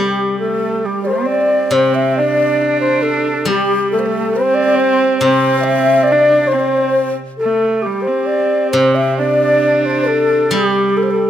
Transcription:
Already playing: C3 G3 G4
0.00 G3 G4
0.39 A3 A4
0.82 G3 G4
1.03 C4 C5 D5
1.26 D5
1.34 C5
1.41 D5
1.71 C3 C4 C5
1.94 E5
2.16 D4 D5
2.77 C5 D5
2.82 C5
3.02 A4
3.45 G3 G4
3.92 A3 A4
3.99 C5
4.06 A4
4.34 C4 C5
4.54 D5
4.59 D5
4.75 C5
4.80 C5
5.17 C3 C5
5.22 C4 C5
5.60 E5
6.03 D5
6.08 D4 D5
6.12 E5
6.21 D5
6.47 C5
6.51 C4 C5
6.60 D5
6.68 C5
6.77 D5
6.84 C5
7.37 A3 A4
7.82 G3 G4
8.02 C5
8.07 C4
8.26 D5
8.70 C3 C5
8.76 C4
8.95 E5
9.18 D4 D5
9.82 C5 D5
10.07 A4
10.51 G3 G4
10.97 A4
11.03 C5
11.11 A4

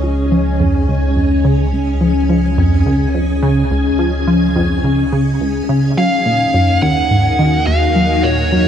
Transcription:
Already playing: C#2 C#4 G#4 D#5 G#5
0.03 F3
0.31 F3
0.60 F2
0.88 C#2
1.16 F2
1.45 C#3
1.73 C#2
2.01 F3
2.29 F3
2.58 F2
2.86 C#2
3.14 F2
3.43 C#3
3.71 C#2
3.99 F3
4.27 F3
4.56 F2
4.84 C#2
5.12 C#3
5.41 C#2
5.69 C#3
5.97 D#2 F#3 D#4 F5
6.25 A#2
6.48 A#4
6.54 F#2
6.82 D#2 F#5
7.11 G#2
7.32 F#4
7.39 D#3
7.67 D#2 F5
7.95 F#3
8.23 A#2 C#5
8.52 F#2

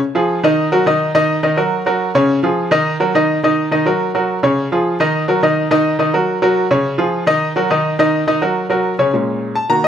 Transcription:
0.15 F3 F4 G#4
0.43 D#3 D#4 D#5
0.72 F#3 F#4 A#4
0.86 D#3 D#4 D#5
1.15 D#3 D#4 D#5
1.43 D#3 D#4 D#5
1.57 F#3 F#4 A#4
1.86 F#3 F#4 A#4
2.15 C#3 C#4 C#5
2.43 F3 F4 G#4
2.71 D#3 D#4 D#5
3.00 F#3 F#4 A#4
3.15 D#3 D#4 D#5
3.43 D#3 D#4 D#5
3.71 D#3 D#4 D#5
3.86 F#3 F#4 A#4
4.15 F#3 F#4 A#4
4.43 C#3 C#4 C#5
4.72 F3 F4 G#4
5.00 D#3 D#4 D#5
5.28 F#3 F#4 A#4
5.43 D#3 D#4 D#5
5.71 D#3 D#4 D#5
5.99 D#3 D#4 D#5
6.14 F#3 F#4 A#4
6.42 F#3 F#4 A#4
6.71 C#3 C#4 C#5
6.98 F3 F4 G#4
7.27 D#3 D#4 D#5
7.56 F#3 F#4 A#4
7.70 D#3 D#4 D#5
7.99 D#3 D#4 D#5
8.27 D#3 D#4 D#5
8.41 F#3 F#4 A#4
8.70 F#3 F#4 A#4
8.99 C#3 C#4 C#5
9.13 A#2 G#3 C#4
9.55 A5
9.70 D#3 A#3 F#4 A#5

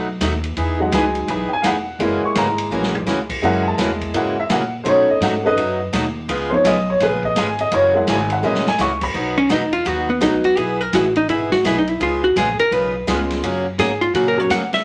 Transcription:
Already playing: B1
0.21 D#2 B2 F#3 A3 D#4 F#4, snare, hi-hat pedal, ride
0.44 ride
0.57 E2 E3 B3 D#4 G#4, ride
0.79 F#3 G#3 D#4 F#5
0.92 C#2 E3 B3 D#4 G#4 G#5, snare, hi-hat pedal, ride
1.15 ride
1.28 B1 E3 B3 D#4 G#4 B5, ride
1.49 G5
1.53 G#5
1.62 E1 E3 B3 D#4 G#4 F5, snare, hi-hat pedal, ride
1.67 F#5
1.99 F#1 C#3 E3 G#3 A#3 C#4 E4 F#4, ride
2.22 C#6, muted upright bass stroke
2.35 G#1 C#3 E3 A#3 C#4 F#4 A#5, snare, hi-hat pedal, ride
2.58 ride
2.71 A#1 C#3 E3 A#3 C#4 F#4
2.83 snare
2.95 floor tom
3.06 C#2 C#3 E3 A#3 C#4 F#4, snare, hi-hat pedal
3.30 kick, crash
3.42 F#2 C#3 E3 G#3 A#3 C#4 E4 F#4 F#5
3.63 G#5
3.68 A5
3.78 E2 C#3 E3 A#3 C#4 F#4, snare, hi-hat pedal, ride
4.01 kick, ride
4.14 G#2 C#3 E3 G#3 A#3 C#4 E4 F#4 F#5, ride
4.40 E5
4.49 A#2 C#3 E3 A#3 C#4 F#4 F#5, snare, hi-hat pedal, ride
4.84 B2 F#3 A3 C#4 D#4 F#4 C5, ride
4.88 C#5
5.11 D#5
5.20 G#2 B2 F#3 A3 D#4 F#4 F#5, snare, hi-hat pedal, ride
5.44 A3 C#4 D#4 B4 D#5
5.56 F#2 B2 F#3 A3 D#4 F#4, ride
5.93 D#2 B2 F#3 A3 D#4 F#4, snare, hi-hat pedal, ride
6.28 C#2 C#3 G#3 B3 F4 G#4, ride
6.49 F3 B3 D#4 C5
6.54 C#5
6.64 B1 C#3 G#3 B3 F4 G#4 D#5, snare, hi-hat pedal, ride
6.90 C#5
7.00 A#1 C#3 G#3 B3 F4 G#4 B4, snare, ride
7.23 D#5, kick
7.35 G#1 C#3 G#3 B3 F4 G#4 G#5, snare, hi-hat pedal, ride
7.59 D#5, ride
7.71 F#1 C#3 E3 A#3 C#4 F#4 C#5, ride
7.94 G#3 A#3 E4 F#5
8.07 G#1 C#3 E3 A#3 C#4 F#4 G#5, snare, hi-hat pedal, ride
8.30 F#5, ride
8.43 A#1 C#3 E3 G#3 A#3 C#4 E4 F#4 D#5
8.55 snare
8.67 G#5, snare
8.78 C#2 C#3 E3 A#3 C#4 F#4 C#6, snare, hi-hat pedal
9.01 B5, kick, crash
9.14 B1 B2 F#3 B3 D#4 F#4
9.38 C#4
9.49 E2 B2 F#3 B3 D#4 F#4, snare, hi-hat pedal, ride
9.73 F4, ride
9.85 D#2 B2 F#3 B3 D#4 F#4, ride
10.10 B3
10.21 C#2 B2 F#3 B3 D#4 F#4 B4, snare, hi-hat pedal, ride
10.44 F#4, ride
10.56 B1 B2 E3 B3 E4 G#4, ride
10.81 A#4
10.93 A1 B2 E3 B3 E4 F#4 G#4, snare, hi-hat pedal, ride
11.16 D#4, ride
11.28 G#1 B2 E3 B3 E4 G#4, ride
11.52 F#4, snare
11.64 B1 B2 E3 B3 E4 G#4, snare, hi-hat pedal, ride
11.78 D#4
11.87 E4, ride
12.00 C#2 C#3 G#3 B3 F4 G#4, ride
12.24 F#4
12.36 A#1 C#3 G#3 B3 F4 G#4, snare, hi-hat pedal, ride
12.59 A#4, muted upright bass stroke, ride
12.71 B1 C#3 G#3 B3 F4 G#4 B4, ride
13.07 C#2 C#3 G#3 B3 C#4 F4 G#4, snare, hi-hat pedal, ride
13.30 snare, ride
13.43 F#2 C#3 F#3 A#3 C#4 F#4, ride
13.78 G#2 C#3 F#3 A#3 C#4 F#4 G#4, snare, hi-hat pedal, ride
14.01 F4, ride
14.14 A#2 C#3 F#3 A#3 C#4 F#4, ride
14.28 A#4
14.37 F#3 A#3 C#4 F#4 A#4 C#5
14.50 C#3 F#3 A#3 C#4 F#4 F#5, snare, hi-hat pedal, ride
14.73 E5, snare, ride

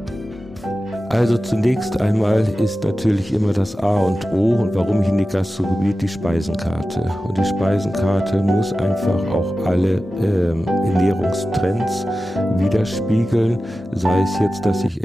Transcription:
Already playing: G2 A#3 C4 E4 A#4 C5 D5 E5
0.09 A#3 C4 E4
0.64 G2 B4 G5
0.92 E5
1.21 G3 B3 F#4 D5
1.48 E5
1.76 G3 B3 F#4 F#5
2.03 E5
2.30 G2 D5
2.34 A#4
2.58 C5
2.86 A#3 C4 E4 A#4
3.41 A#3 C4 E4
3.96 G2 B4 G5
4.23 E5
4.51 G3 B3 F#4 D5
4.78 E5
4.91 D5
5.05 G3 B3 F#4 D5
5.64 G2 B4 G5
6.21 F#3 G3 A3 B3
6.49 D5
6.64 E5
6.79 G3 A3 B3 F#4 G5
6.95 F#5
7.10 A5
7.37 G1 G2 B4 G5
7.66 E5
7.93 G3 B3 F#4 D5
8.20 E5
8.48 G3 B3 F#4 F#5
8.74 E5
8.82 D5
8.90 E5
9.02 G1 G2 A#4 D5
9.31 C5
9.57 A#3 C4 E4 A#4
10.11 A#3 C4 E4
10.67 G1 G2 B4 G5
10.95 F#5
11.23 G3 B3 F#4 E5
11.52 F#5
11.80 G3 B3 F#4 G5
12.07 F#5
12.35 G1 G2 A#4 E5
12.63 D5
12.92 A#3 C4 E4 C5
13.49 A#3 C4 E4
14.05 G1 G2 F#5 A5
14.35 G5
14.63 G3 B3 F#4 F#5

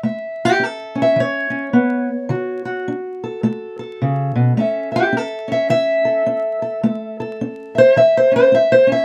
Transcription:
0.03 A3 E5
0.45 G4
0.59 C#4 A4
0.95 C#4
1.02 E5
1.16 E3
1.20 C#5
1.50 C#4
1.73 B3
2.29 D3 F#4
2.65 F#4
2.88 D4
3.24 A4
3.43 A3 A4
3.79 A4
4.02 C#3
4.35 B2
4.57 A3 C#4 A4 E5
4.92 E5
4.96 G4
5.13 C#4
5.17 A4
5.48 C#4 E5
5.70 E3 E5
6.05 A4
6.26 C#4
6.62 A4
6.83 A3 A4
7.20 A4
7.41 C#4
7.75 C5 E5
7.96 E3 E5
8.17 C5
8.32 C#4
8.36 C5
8.52 C#4 E5
8.72 C5
8.87 C#4
8.92 E5

